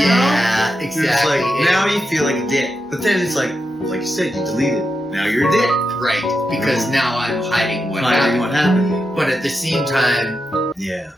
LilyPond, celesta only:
\new Staff \with { instrumentName = "Celesta" } { \time 4/4 \key fis \mixolydian \tempo 4 = 112 r2 b''8 cis'''4 ais''8~ | ais''8 gis''4. r2 | r2 cis'''8 dis'''4 b''8~ | b''8 ais''4. r2 |
r2 e'''8 fis'''4 dis'''8 | }